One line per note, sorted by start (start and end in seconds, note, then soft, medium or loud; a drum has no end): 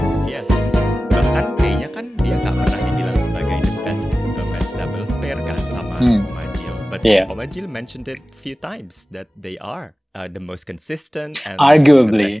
0.00 0.11 F#1 loud
0.00 0.28 G#3 medium
0.00 1.21 G#3 medium
0.00 0.25 A3 medium
0.00 0.28 B3 medium
0.00 0.25 C#4 medium
0.00 0.28 C#4 medium
0.00 0.23 E4 medium
0.00 0.28 E4 medium
0.00 0.15 E4 medium
0.00 0.14 G#4 medium
0.00 0.28 A4 loud
0.00 0.24 C#5 medium
0.00 0.13 C#5 medium
0.00 0.23 A5 loud
0.00 open hi-hat medium
0.00 high conga medium
0.14 0.23 G1 medium
0.14 muted clean electric guitar stroke soft
0.25 1.21 F4 medium
0.25 1.20 A#4 medium
0.25 1.21 B4 medium
0.49 0.67 G#1 loud
0.49 0.66 G#3 loud
0.49 0.66 A#3 medium
0.49 0.66 B3 medium
0.49 0.66 D#4 medium
0.49 0.67 F4 loud
0.49 0.67 F4 medium
0.49 0.67 F4 loud
0.49 0.67 A#4 loud
0.49 0.67 D#5 loud
0.49 0.67 A#5 medium
0.49 kick loud
0.49 snare loud
0.49 crash loud
0.55 0.69 B3 medium
0.74 0.90 G#1 loud
0.74 0.91 G#3 loud
0.74 0.91 A#3 loud
0.74 0.92 B3 loud
0.74 0.91 D#4 loud
0.74 0.91 F4 medium
0.74 0.91 F4 loud
0.74 0.90 A#4 medium
0.74 0.91 A#4 loud
0.74 0.91 D#5 loud
0.74 0.91 A#5 loud
0.74 kick loud
0.74 snare loud
0.80 0.94 B3 loud
1.10 1.21 G#1 loud
1.10 1.21 G#3 loud
1.10 1.21 A#3 loud
1.10 1.21 B3 loud
1.10 1.21 D#4 loud
1.10 1.21 F4 loud
1.10 1.22 F4 loud
1.10 1.20 A#4 loud
1.10 1.22 A#4 loud
1.10 1.21 D#5 loud
1.10 1.21 A#5 loud
1.10 kick loud
1.10 snare loud
1.18 1.22 B3 loud
1.18 2.02 D#4 medium
1.18 1.38 A#4 loud
1.18 1.70 A#4 medium
1.22 1.39 C#2 loud
1.22 1.70 C#3 medium
1.22 1.39 G#3 medium
1.22 1.70 B3 medium
1.22 1.39 B3 loud
1.22 1.40 B3 medium
1.22 1.40 D#4 medium
1.22 1.39 F4 loud
1.22 1.70 F4 medium
1.22 1.39 F4 loud
1.22 1.40 F4 loud
1.22 1.40 A#4 medium
1.22 1.39 D#5 loud
1.22 1.39 G#5 loud
1.22 kick loud
1.22 snare loud
1.58 1.76 C#2 loud
1.58 1.76 G#3 loud
1.58 1.75 B3 loud
1.58 1.76 B3 medium
1.58 1.76 D#4 loud
1.58 1.75 F4 loud
1.58 1.76 F4 medium
1.58 1.76 A#4 loud
1.58 1.77 A#4 medium
1.58 1.75 D#5 medium
1.58 1.75 G#5 loud
1.58 kick loud
1.58 snare loud
1.58 crash medium
1.71 2.05 F#3 medium
1.71 2.05 C#4 medium
1.71 2.05 A#4 medium
2.19 2.37 B1 loud
2.19 3.15 A#3 medium
2.19 2.43 B3 medium
2.19 3.15 B3 medium
2.19 2.44 C#4 medium
2.19 3.15 D#4 medium
2.19 2.44 D#4 medium
2.19 3.14 F#4 loud
2.19 2.44 F#4 medium
2.19 2.44 A#4 medium
2.19 3.14 F#5 loud
2.19 muted clean electric guitar stroke soft
2.19 kick loud
2.19 closed hi-hat medium
2.19 muted conga soft
2.31 2.41 D#4 medium
2.31 2.42 A#4 medium
2.31 2.43 C#5 medium
2.42 2.61 B1 medium
2.42 2.57 D#4 medium
2.42 2.56 A#4 medium
2.42 2.54 C#5 medium
2.42 open hi-hat medium
2.42 muted conga medium
2.56 2.72 B3 medium
2.56 2.72 C#4 medium
2.56 2.72 D#4 medium
2.56 2.72 F#4 medium
2.56 2.73 A#4 medium
2.56 muted clean electric guitar stroke medium
2.67 muted clean electric guitar stroke soft
2.67 kick loud
2.67 snare loud
2.67 clap medium
2.67 closed hi-hat medium
2.67 tambourine medium
2.67 high conga medium
2.79 2.89 B1 loud
2.79 3.05 B3 medium
2.79 3.05 C#4 medium
2.79 2.89 D#4 medium
2.79 3.05 D#4 medium
2.79 3.05 F#4 medium
2.79 2.90 A#4 medium
2.79 3.05 A#4 medium
2.79 2.90 C#5 medium
2.90 3.10 B2 loud
2.90 3.05 D#4 medium
2.90 3.03 A#4 medium
2.90 3.02 C#5 medium
2.90 open hi-hat medium
2.90 low conga medium
3.03 muted clean electric guitar stroke medium
3.14 3.34 A1 loud
3.14 5.07 G#3 medium
3.14 3.32 A3 medium
3.14 4.11 A3 medium
3.14 3.32 C#4 medium
3.14 4.11 C#4 medium
3.14 3.33 E4 loud
3.14 3.32 E4 medium
3.14 3.29 G#4 loud
3.14 3.33 G#4 medium
3.14 4.11 G#4 medium
3.14 3.33 B4 medium
3.14 3.27 C#5 loud
3.14 4.11 G#5 loud
3.14 kick loud
3.14 closed hi-hat medium
3.14 muted conga medium
3.28 muted clean electric guitar stroke soft
3.39 3.59 C#2 medium
3.39 3.64 A3 medium
3.39 3.64 C#4 medium
3.39 3.64 E4 medium
3.39 3.64 G#4 medium
3.39 3.64 B4 medium
3.39 muted clean electric guitar stroke medium
3.39 open hi-hat medium
3.52 3.62 E4 medium
3.52 3.62 G#4 medium
3.52 3.64 D#5 medium
3.63 3.74 A2 medium
3.63 kick loud
3.63 snare loud
3.63 clap medium
3.63 closed hi-hat medium
3.63 tambourine medium
3.63 high conga medium
3.76 4.01 A3 medium
3.76 4.01 C#4 medium
3.76 4.01 E4 medium
3.76 4.02 G#4 medium
3.76 4.02 B4 medium
3.76 muted clean electric guitar stroke soft
3.86 3.98 G#2 medium
3.86 4.05 E4 loud
3.86 3.99 G#4 loud
3.86 3.99 C#5 loud
3.86 open hi-hat medium
3.86 high conga medium
4.00 4.10 G1 loud
4.00 muted clean electric guitar stroke soft
4.12 4.31 G#1 loud
4.12 4.37 G#3 medium
4.12 4.37 B3 medium
4.12 5.08 B3 medium
4.12 4.37 D#4 medium
4.12 5.08 F4 medium
4.12 4.37 F4 medium
4.12 5.07 A#4 medium
4.12 6.04 A#4 medium
4.12 4.37 A#4 medium
4.12 5.07 A#5 loud
4.12 muted clean electric guitar stroke soft
4.12 kick loud
4.12 closed hi-hat medium
4.24 4.34 B3 medium
4.24 4.35 F4 medium
4.24 4.36 A#4 medium
4.35 4.55 G#1 medium
4.35 4.50 B3 medium
4.35 4.49 F4 medium
4.35 4.48 A#4 medium
4.35 open hi-hat medium
4.35 muted conga medium
4.49 4.65 G#3 medium
4.49 4.66 B3 medium
4.49 4.66 D#4 medium
4.49 4.66 F4 medium
4.49 4.66 A#4 medium
4.49 muted clean electric guitar stroke soft
4.60 muted clean electric guitar stroke soft
4.60 kick loud
4.60 snare loud
4.60 clap loud
4.60 closed hi-hat medium
4.60 tambourine medium
4.60 high conga medium
4.72 4.83 G#1 loud
4.72 4.98 G#3 medium
4.72 4.98 B3 medium
4.72 4.83 B3 medium
4.72 4.98 D#4 medium
4.72 4.84 F4 medium
4.72 4.98 F4 medium
4.72 4.85 A#4 medium
4.72 4.99 A#4 medium
4.84 5.04 G#2 medium
4.84 4.99 B3 medium
4.84 4.98 F4 medium
4.84 4.97 A#4 medium
4.84 open hi-hat medium
4.84 low conga medium
4.98 muted clean electric guitar stroke soft
5.08 5.28 C#2 loud
5.08 6.06 C#3 medium
5.08 5.26 G#3 medium
5.08 5.27 B3 loud
5.08 5.26 B3 medium
5.08 7.02 B3 medium
5.08 5.27 D#4 medium
5.08 7.02 D#4 medium
5.08 5.21 F4 medium
5.08 6.06 F4 medium
5.08 5.27 F4 medium
5.08 5.20 A#4 loud
5.08 5.27 A#4 medium
5.08 6.04 D#5 medium
5.08 6.04 D#6 medium
5.08 kick loud
5.08 closed hi-hat medium
5.08 muted conga medium
5.21 muted clean electric guitar stroke medium
5.33 5.52 D#2 medium
5.33 5.58 G#3 medium
5.33 5.58 B3 medium
5.33 5.58 D#4 medium
5.33 5.58 F4 medium
5.33 5.59 A#4 medium
5.33 muted clean electric guitar stroke soft
5.33 open hi-hat medium
5.45 5.55 B3 medium
5.45 5.56 F4 medium
5.45 5.57 B4 medium
5.56 5.76 C#2 medium
5.56 muted clean electric guitar stroke soft
5.56 kick loud
5.56 snare loud
5.56 clap medium
5.56 closed hi-hat medium
5.56 tambourine medium
5.56 high conga medium
5.70 5.95 G#3 medium
5.70 5.95 B3 medium
5.70 5.80 B3 medium
5.70 5.95 D#4 medium
5.70 5.81 F4 medium
5.70 5.95 F4 medium
5.70 5.81 A#4 medium
5.70 5.95 A#4 medium
5.81 6.00 A#1 medium
5.81 muted clean electric guitar stroke soft
5.81 open hi-hat medium
5.81 high conga medium
5.94 muted clean electric guitar stroke soft
6.05 6.25 B1 loud
6.05 6.30 F#3 medium
6.05 7.02 A#3 medium
6.05 6.30 B3 medium
6.05 6.31 C#4 medium
6.05 6.31 D#4 medium
6.05 6.31 A#4 medium
6.05 7.01 C#5 loud
6.05 7.01 C#6 loud
6.05 muted clean electric guitar stroke soft
6.05 kick loud
6.05 closed hi-hat medium
6.05 muted conga soft
6.19 6.29 D#4 medium
6.19 6.29 A#4 medium
6.19 6.30 C#5 medium
6.30 6.48 B1 medium
6.30 6.44 D#4 medium
6.30 6.44 A#4 medium
6.30 6.43 C#5 medium
6.30 open hi-hat medium
6.30 muted conga soft
6.42 6.58 F#3 medium
6.42 6.59 B3 medium
6.42 6.59 C#4 medium
6.42 6.59 D#4 medium
6.42 6.59 A#4 medium
6.42 muted clean electric guitar stroke soft
6.54 muted clean electric guitar stroke soft
6.54 kick loud
6.54 snare loud
6.54 clap medium
6.54 closed hi-hat medium
6.54 tambourine medium
6.54 high conga medium
6.67 6.76 B1 loud
6.67 6.92 F#3 loud
6.67 6.92 B3 medium
6.67 6.92 C#4 medium
6.67 6.92 D#4 medium
6.67 6.78 D#4 medium
6.67 6.92 A#4 loud
6.67 6.80 A#4 medium
6.67 6.80 C#5 medium
6.78 6.97 B2 loud
6.78 6.94 D#4 medium
6.78 6.93 A#4 medium
6.78 6.92 C#5 medium
6.78 open hi-hat medium
6.78 low conga medium
6.93 muted clean electric guitar stroke medium
7.02 7.21 A1 loud
7.02 7.99 E3 medium
7.02 7.20 G#3 medium
7.02 7.99 A3 medium
7.02 7.20 B3 medium
7.02 7.20 C#4 medium
7.02 7.99 C#4 medium
7.02 7.20 E4 medium
7.02 7.98 A4 medium
7.02 7.20 A4 medium
7.02 7.98 A5 medium
7.02 kick loud
7.02 closed hi-hat medium
7.02 muted conga medium
7.17 muted clean electric guitar stroke soft
7.27 7.45 C#2 medium
7.27 7.52 G#3 medium
7.27 7.52 B3 medium
7.27 7.52 C#4 medium
7.27 7.46 E4 medium
7.27 7.52 E4 medium
7.27 7.41 G#4 medium
7.27 7.52 A4 medium
7.27 7.40 C#5 loud
7.27 open hi-hat medium
7.41 muted clean electric guitar stroke soft
7.51 7.61 A2 loud
7.51 muted clean electric guitar stroke soft
7.51 kick loud
7.51 snare loud
7.51 clap medium
7.51 closed hi-hat medium
7.51 tambourine medium
7.51 high conga medium
7.64 7.88 G#3 medium
7.64 7.89 B3 medium
7.64 7.89 C#4 medium
7.64 7.89 E4 medium
7.64 7.89 A4 medium
7.64 muted clean electric guitar stroke soft
7.74 7.84 G#2 loud
7.74 7.93 E4 medium
7.74 7.89 G#4 loud
7.74 7.88 C#5 loud
7.74 open hi-hat medium
7.74 high conga medium
7.88 8.00 G1 loud
7.88 muted clean electric guitar stroke soft
7.99 8.18 G#1 loud
7.99 8.96 G#3 medium
7.99 8.24 G#3 medium
7.99 8.96 B3 medium
7.99 8.25 B3 medium
7.99 8.25 D#4 medium
7.99 9.91 F4 medium
7.99 8.25 F4 medium
7.99 9.92 G#4 medium
7.99 8.94 A#4 medium
7.99 8.25 A#4 medium
7.99 8.94 A#5 loud
7.99 muted clean electric guitar stroke soft
7.99 kick loud
7.99 closed hi-hat medium
8.12 8.22 B3 medium
8.12 8.23 F4 medium
8.12 8.24 A#4 medium
8.23 8.41 G#1 loud
8.23 8.38 B3 medium
8.23 8.36 F4 medium
8.23 8.35 A#4 medium
8.23 open hi-hat medium
8.23 muted conga soft
8.36 8.52 G#3 medium
8.36 8.52 B3 medium
8.36 8.53 D#4 medium
8.36 8.53 F4 medium
8.36 8.53 A#4 medium
8.36 muted clean electric guitar stroke medium
8.48 muted clean electric guitar stroke soft
8.48 kick loud
8.48 snare loud
8.48 clap loud
8.48 closed hi-hat medium
8.48 tambourine medium
8.48 high conga medium
8.60 8.69 G#1 loud
8.60 8.85 G#3 medium
8.60 8.86 B3 medium
8.60 8.71 B3 medium
8.60 8.86 D#4 medium
8.60 8.72 F4 medium
8.60 8.86 F4 medium
8.60 8.73 A#4 medium
8.60 8.86 A#4 loud
8.71 8.89 G#2 loud
8.71 8.87 B3 medium
8.71 8.85 F4 medium
8.71 8.84 A#4 medium
8.71 open hi-hat medium
8.71 low conga medium
8.85 muted clean electric guitar stroke soft
8.96 9.19 C#2 loud
8.96 9.92 C#3 medium
8.96 9.13 G#3 medium
8.96 9.16 B3 medium
8.96 9.92 B3 medium
8.96 9.14 B3 medium
8.96 9.92 D#4 medium
8.96 9.14 D#4 medium
8.96 9.09 F4 medium
8.96 9.14 F4 medium
8.96 9.08 A#4 loud
8.96 9.14 A#4 medium
8.96 9.92 B4 medium
8.96 9.91 B5 loud
8.96 kick loud
8.96 closed hi-hat medium
8.96 muted conga medium
9.09 muted clean electric guitar stroke soft
9.19 9.38 D#2 medium
9.19 9.45 G#3 medium
9.19 9.45 B3 medium
9.19 9.46 D#4 medium
9.19 9.45 F4 medium
9.19 9.46 A#4 medium
9.19 open hi-hat medium
9.33 9.44 B3 medium
9.33 9.44 F4 medium
9.33 9.46 B4 medium
9.44 9.63 C#2 loud
9.44 muted clean electric guitar stroke soft
9.44 kick loud
9.44 snare medium
9.44 tambourine medium
9.44 high conga medium
9.57 9.82 G#3 medium
9.57 9.82 B3 medium
9.57 9.82 D#4 medium
9.57 9.82 F4 medium
9.57 9.83 A#4 medium
9.57 muted clean electric guitar stroke soft
9.57 high tom medium
9.69 9.87 C2 loud
9.69 9.87 B3 medium
9.69 9.82 F4 loud
9.69 9.81 A#4 loud
9.69 mid tom medium
9.69 high conga medium
9.82 muted clean electric guitar stroke soft
9.82 floor tom loud
9.82 high conga medium